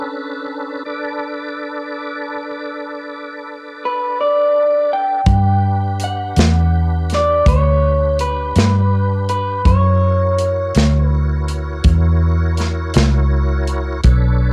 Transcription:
Already playing: tonewheel organ C#4 D4 A4 B4
0.85 tonewheel organ D4 A4 B4 D5
3.85 clean electric guitar B4
4.21 clean electric guitar D5
4.93 clean electric guitar G5
5.26 fingered electric bass G2, tonewheel organ D4 G4 B4, kick, closed hi-hat
6.00 closed hi-hat
6.04 clean electric guitar F#5
6.36 fingered electric bass E2, snare, closed hi-hat
7.10 snare, closed hi-hat
7.14 clean electric guitar D5
7.46 fingered electric bass D2, clean electric guitar C#5, kick, closed hi-hat
8.19 clean electric guitar B4, closed hi-hat
8.56 fingered electric bass G2, snare, closed hi-hat
9.29 clean electric guitar B4, closed hi-hat
9.65 fingered electric bass F#2, tonewheel organ E4 F#4 A#4 C#5, clean electric guitar C#5, kick, closed hi-hat
10.38 closed hi-hat
10.75 fingered electric bass D2, snare, closed hi-hat
11.06 clean electric guitar B4
11.48 closed hi-hat
11.84 fingered electric bass E2, kick, closed hi-hat
12.57 snare, closed hi-hat
12.94 fingered electric bass C#2, snare, closed hi-hat
13.67 closed hi-hat
14.04 fingered electric bass B1, tonewheel organ D4 A4 B4 C#5, kick, closed hi-hat

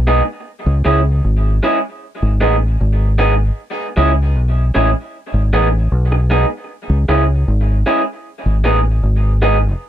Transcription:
Already playing: fingered electric bass B1
0.07 clean electric guitar G#3 B3 D#4 G#4
0.66 fingered electric bass C#2
0.85 fingered electric bass C#2, clean electric guitar G#3 C#4 E4 G#4
1.24 fingered electric bass G#1
1.63 clean electric guitar G#3 C#4 E4 G#4
2.22 fingered electric bass G#1
2.41 fingered electric bass A1, clean electric guitar G#3 B3 D#4 G#4
2.81 fingered electric bass G#1
3.18 clean electric guitar G#3 B3 D#4 G#4
3.97 fingered electric bass C#2, clean electric guitar G#3 C#4 E4 G#4
4.36 fingered electric bass B1
4.75 fingered electric bass A1, clean electric guitar G#3 C#4 E4 G#4
5.34 fingered electric bass G#1
5.53 fingered electric bass A1, clean electric guitar G#3 B3 D#4 G#4
5.92 fingered electric bass B1
6.12 muted clean electric guitar stroke
6.30 clean electric guitar G#3 B3 D#4 G#4
6.89 fingered electric bass C#2
7.09 fingered electric bass C#2, clean electric guitar G#3 C#4 E4 G#4
7.48 fingered electric bass G#1
7.86 clean electric guitar G#3 C#4 E4 G#4
8.46 fingered electric bass G#1
8.64 fingered electric bass A1, clean electric guitar G#3 B3 D#4 G#4
9.03 fingered electric bass G#1
9.42 clean electric guitar G#3 B3 D#4 G#4

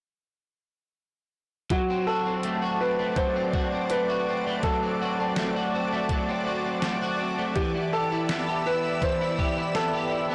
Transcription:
1.70 clean electric guitar F#3, felt piano F#4, ambient pad D5 F#5 A5 D6, kick, closed hi-hat
1.90 clean electric guitar C4
2.07 clean electric guitar F#4, felt piano A4
2.26 clean electric guitar C4
2.43 clean electric guitar A3, closed hi-hat
2.62 clean electric guitar F#4
2.80 clean electric guitar C4, felt piano B4
2.99 clean electric guitar A3
3.16 clean electric guitar F#3, felt piano C5, kick, closed hi-hat
3.36 clean electric guitar C4
3.54 clean electric guitar F#4, kick
3.73 clean electric guitar C4
3.90 clean electric guitar A3, felt piano B4, closed hi-hat
4.10 clean electric guitar F#4
4.29 clean electric guitar C4
4.46 clean electric guitar A3
4.63 clean electric guitar F#3, felt piano A4, kick, closed hi-hat
4.83 clean electric guitar C4
5.02 clean electric guitar F#4
5.20 clean electric guitar C4
5.36 clean electric guitar A3, snare, closed hi-hat
5.56 clean electric guitar F#4
5.74 clean electric guitar C4
5.93 clean electric guitar A3
6.09 clean electric guitar F#3, kick, closed hi-hat
6.29 clean electric guitar C4
6.47 clean electric guitar F#4
6.65 clean electric guitar C4
6.82 clean electric guitar A3, snare, closed hi-hat
7.02 clean electric guitar F#4
7.20 clean electric guitar C4
7.38 clean electric guitar A3
7.55 clean electric guitar E3, felt piano G4, ambient pad E5 B5 E6, kick, closed hi-hat
7.75 clean electric guitar E4
7.93 clean electric guitar G4, felt piano A4
8.12 clean electric guitar E4
8.29 clean electric guitar B3, snare, closed hi-hat
8.49 clean electric guitar G4
8.66 clean electric guitar E4, felt piano B4
9.02 clean electric guitar E3, felt piano C5, kick, closed hi-hat
9.21 clean electric guitar E4
9.39 clean electric guitar G4, kick
9.57 clean electric guitar E4
9.75 clean electric guitar B3, felt piano A4, snare, closed hi-hat
9.93 clean electric guitar G4
10.11 clean electric guitar E4
10.30 clean electric guitar B3

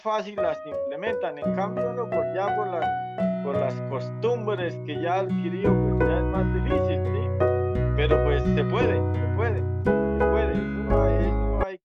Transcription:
0.38 grand piano D#5
0.72 grand piano C#5
1.07 grand piano B4
1.42 nylon-string guitar B2 F#3 D#4 F#4, grand piano D#5
1.47 nylon-string guitar B4
1.77 grand piano D#5
2.12 nylon-string guitar F#4, grand piano E5
2.48 grand piano F#5
2.82 nylon-string guitar F#4, grand piano F#5
3.18 nylon-string guitar F#3, grand piano E5
3.54 nylon-string guitar B2, grand piano D#5
3.91 nylon-string guitar D#4
4.25 nylon-string guitar F#4
4.60 nylon-string guitar D#4
4.95 nylon-string guitar F#4
5.29 nylon-string guitar F#3
5.64 upright bass B1, nylon-string guitar B2 F#3 D#4 F#4, grand piano D#4 F#4 B4
6.00 nylon-string guitar D#4, grand piano D#4 F#4 B4
6.34 upright bass B1, nylon-string guitar F#3 F#4
6.70 upright bass F#2, grand piano F#4 C#5
7.05 nylon-string guitar B2 B4
7.40 nylon-string guitar F#4, grand piano F#4 B4 D#5
7.75 upright bass B1, nylon-string guitar B2 B4
8.11 nylon-string guitar D#4, grand piano F#4 B4 D#5
8.45 upright bass B1, nylon-string guitar F#3 F#4
8.80 upright bass F#2, grand piano D#4 F#4 B4
9.14 nylon-string guitar B2 F#4
9.51 nylon-string guitar F#4
9.85 upright bass C#2, nylon-string guitar C#3 G#3 C#4 E4 G#4, grand piano E4 G#4 B4
10.20 nylon-string guitar C#4, grand piano E4 G#4 B4
10.55 upright bass C#2, nylon-string guitar G#3 E4
10.90 upright bass G#1, grand piano E4 G#4 C#5
11.23 nylon-string guitar G#2 G#4
11.59 nylon-string guitar E4, grand piano C#5

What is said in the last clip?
fácil las implementan. En cambio, uno por ya por las por las costumbres que ya adquirió, pues ya es más difícil, ¿sí? Pero pues se puede, se puede, se puede. Eso, eso hay